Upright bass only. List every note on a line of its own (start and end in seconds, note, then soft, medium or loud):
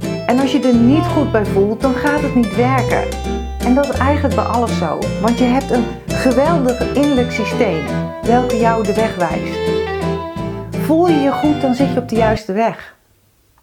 0.00 0.51 A1 medium
0.74 1.59 E1 medium
1.81 2.10 D2 medium
2.16 2.47 A1 medium
2.52 2.82 B1 medium
2.87 3.73 C2 medium
3.94 4.80 F2 medium
5.01 5.87 A#1 medium
6.08 6.37 C2 medium
6.45 6.75 C2 medium
6.79 7.10 D2 medium
7.16 8.02 E2 medium
8.23 9.09 A1 medium
9.30 10.16 E2 medium
10.36 11.22 A1 medium
11.44 11.73 G1 medium
11.79 12.10 A1 medium
12.15 12.37 B1 medium